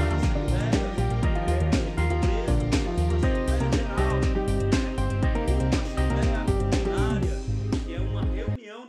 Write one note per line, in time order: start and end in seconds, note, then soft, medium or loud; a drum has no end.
0.00 0.30 D3 medium
0.00 1.20 F3 medium
0.00 3.19 F3 medium
0.00 0.30 D4 medium
0.00 1.20 F4 medium
0.00 3.19 F4 medium
0.00 1.20 G4 medium
0.00 7.19 G4 medium
0.00 1.20 A#4 medium
0.00 3.19 A#4 medium
0.00 1.20 F5 loud
0.10 0.20 D#2 medium
0.10 0.22 A#3 medium
0.10 closed hi-hat medium
0.23 0.35 A#3 loud
0.23 kick loud
0.23 clap soft
0.23 closed hi-hat medium
0.35 0.68 D3 medium
0.35 0.68 D4 medium
0.35 0.45 D#4 medium
0.48 0.57 A#1 loud
0.48 0.53 F4 medium
0.48 open hi-hat loud
0.60 0.70 A#1 medium
0.60 0.72 A#3 medium
0.60 closed hi-hat medium
0.73 0.95 G3 medium
0.73 0.85 A#3 loud
0.73 0.95 G4 medium
0.73 kick loud
0.73 snare loud
0.73 clap medium
0.73 closed hi-hat medium
0.85 0.95 D#4 medium
0.98 1.07 A#1 medium
0.98 1.30 G3 medium
0.98 1.04 F4 medium
0.98 1.30 G4 loud
0.98 open hi-hat loud
1.10 1.20 A#1 medium
1.10 1.22 A#3 medium
1.10 closed hi-hat soft
1.22 1.95 D#3 medium
1.22 1.35 A#3 loud
1.22 1.95 F4 medium
1.22 1.95 G4 medium
1.22 1.95 A#4 medium
1.22 1.95 D#5 medium
1.22 kick loud
1.22 closed hi-hat medium
1.35 1.68 F3 medium
1.35 1.45 D#4 medium
1.35 1.68 F4 loud
1.35 closed hi-hat soft
1.48 1.57 D#2 medium
1.48 1.54 F4 medium
1.48 open hi-hat loud
1.60 1.70 D#2 medium
1.60 1.72 A#3 medium
1.60 closed hi-hat medium
1.73 1.85 A#3 loud
1.73 kick loud
1.73 snare loud
1.73 clap medium
1.73 closed hi-hat medium
1.85 1.95 D#4 medium
1.85 snare soft
1.97 2.07 D#2 medium
1.97 3.20 F3 medium
1.97 2.04 F4 medium
1.97 3.20 F4 medium
1.97 3.20 G4 medium
1.97 3.20 A#4 medium
1.97 3.20 F5 loud
1.97 open hi-hat loud
2.10 2.20 D#2 medium
2.10 2.43 F3 medium
2.10 2.22 A#3 medium
2.10 2.43 F4 loud
2.10 closed hi-hat medium
2.23 2.35 A#3 loud
2.23 kick loud
2.23 clap soft
2.23 closed hi-hat medium
2.35 2.45 D#4 medium
2.48 2.57 A#1 loud
2.48 2.80 D3 medium
2.48 2.80 D4 medium
2.48 2.54 F4 medium
2.48 kick medium
2.48 open hi-hat loud
2.60 2.70 A#1 medium
2.60 2.72 A#3 medium
2.60 closed hi-hat medium
2.73 2.85 A#3 loud
2.73 kick loud
2.73 snare loud
2.73 clap medium
2.73 closed hi-hat medium
2.85 3.18 F3 medium
2.85 2.95 D#4 medium
2.85 3.18 F4 loud
2.97 3.07 D#2 loud
2.97 3.03 F4 medium
2.97 open hi-hat loud
3.10 3.20 D#2 medium
3.10 3.22 A#3 medium
3.10 closed hi-hat medium
3.22 3.95 C3 loud
3.22 7.19 C4 medium
3.22 3.35 C4 loud
3.22 3.55 C4 medium
3.22 3.95 D#4 medium
3.22 3.95 G4 medium
3.22 3.55 C5 loud
3.22 3.95 C5 medium
3.22 3.95 D#5 loud
3.22 kick loud
3.22 closed hi-hat medium
3.35 3.45 D#4 medium
3.35 closed hi-hat soft
3.48 3.57 C2 medium
3.48 3.53 G4 medium
3.48 open hi-hat loud
3.60 3.70 C2 medium
3.60 3.93 A#3 medium
3.60 3.72 C4 medium
3.60 3.93 A#4 loud
3.60 closed hi-hat medium
3.73 3.85 C4 loud
3.73 kick loud
3.73 snare loud
3.73 clap medium
3.73 closed hi-hat medium
3.85 3.95 D#4 medium
3.97 4.07 C2 loud
3.97 5.20 C3 medium
3.97 4.30 G3 medium
3.97 5.20 D#4 medium
3.97 4.30 G4 loud
3.97 4.03 G4 medium
3.97 5.20 G4 medium
3.97 5.20 C5 medium
3.97 5.20 D#5 loud
3.97 open hi-hat loud
4.10 4.20 C2 medium
4.10 4.21 C4 medium
4.10 closed hi-hat medium
4.23 4.35 C4 loud
4.23 kick loud
4.23 clap medium
4.23 closed hi-hat medium
4.35 4.68 G3 medium
4.35 4.45 D#4 medium
4.35 4.68 G4 loud
4.48 4.57 G1 loud
4.48 4.53 G4 medium
4.48 open hi-hat loud
4.60 4.70 G1 medium
4.60 4.71 C4 medium
4.60 closed hi-hat medium
4.73 4.85 C4 loud
4.73 4.94 C4 medium
4.73 4.94 C5 medium
4.73 kick loud
4.73 snare loud
4.73 clap loud
4.73 closed hi-hat medium
4.85 4.95 D#4 medium
4.97 5.07 G1 loud
4.97 5.30 C4 medium
4.97 5.03 G4 medium
4.97 5.30 C5 loud
4.97 open hi-hat loud
5.10 5.20 G1 medium
5.10 5.21 C4 medium
5.10 closed hi-hat medium
5.22 5.95 C3 loud
5.22 5.35 C4 loud
5.22 5.95 D#4 medium
5.22 5.95 G4 medium
5.22 5.95 C5 medium
5.22 5.95 D#5 medium
5.22 kick loud
5.22 closed hi-hat medium
5.35 5.68 A#3 medium
5.35 5.45 D#4 medium
5.35 5.68 A#4 loud
5.35 closed hi-hat soft
5.47 5.57 C2 loud
5.47 5.53 G4 medium
5.47 open hi-hat loud
5.60 5.70 C2 medium
5.60 5.71 C4 medium
5.60 closed hi-hat medium
5.72 5.84 C4 loud
5.72 kick loud
5.72 snare loud
5.72 clap medium
5.72 closed hi-hat medium
5.85 5.95 D#4 medium
5.85 snare soft
5.85 closed hi-hat soft
5.97 6.07 C2 loud
5.97 7.20 C3 medium
5.97 7.20 D#4 medium
5.97 6.03 G4 medium
5.97 7.20 G4 medium
5.97 7.20 C5 medium
5.97 7.20 D#5 loud
5.97 open hi-hat loud
6.10 6.20 C2 medium
6.10 6.43 A#3 medium
6.10 6.21 C4 medium
6.10 6.43 A#4 medium
6.10 closed hi-hat medium
6.23 6.35 C4 loud
6.23 kick loud
6.23 clap medium
6.23 closed hi-hat medium
6.35 6.45 D#4 medium
6.35 closed hi-hat soft
6.47 6.57 G1 loud
6.47 6.80 G3 medium
6.47 6.80 G4 medium
6.47 6.53 G4 medium
6.47 kick medium
6.47 open hi-hat loud
6.60 6.70 G1 medium
6.60 6.71 C4 medium
6.60 closed hi-hat medium
6.72 6.84 C4 loud
6.72 kick loud
6.72 snare loud
6.72 clap loud
6.72 closed hi-hat medium
6.85 7.18 G3 medium
6.85 6.95 D#4 medium
6.85 7.18 G4 loud
6.85 closed hi-hat soft
6.85 high tom medium
6.97 7.07 A#1 medium
6.97 7.03 G4 medium
6.97 open hi-hat loud
6.97 mid tom medium
7.10 7.20 C2 medium
7.10 7.22 C4 medium
7.10 closed hi-hat medium
7.10 mid tom medium
7.23 8.56 C4 medium
7.23 8.56 D#4 medium
7.23 8.56 G#4 medium
7.23 kick loud
7.23 crash medium
7.47 7.57 G#1 medium
7.60 7.70 G#1 medium
7.73 kick loud
7.73 snare loud
7.97 8.07 G#1 medium
8.10 8.20 G#1 medium
8.23 kick loud
8.48 8.56 G#2 medium